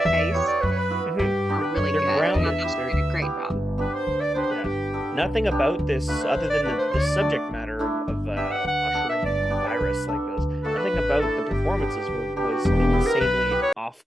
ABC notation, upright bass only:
X:1
M:2/4
L:1/8
Q:1/4=105
K:none
V:1 name="Upright bass" clef=bass
E,,2 ^F,,2 | G,,2 ^F,,2 | E,,2 D,,2 | G,,,2 D,,2 |
G,,,2 C,,2 | D,,2 A,,,2 | D,,2 A,,,2 | G,,,2 D,,2 |
G,,,2 C,,2 | D,,2 A,,,2 | G,,,2 ^F,,,2 | E,,,2 B,,,2 |]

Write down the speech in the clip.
face, Mhm. are really They're good. Grounded. They're- did a great job. Yeah. Nothing about this other than the, the subject matter of, of a mushroom virus like this. Nothing about the performances were was insanely off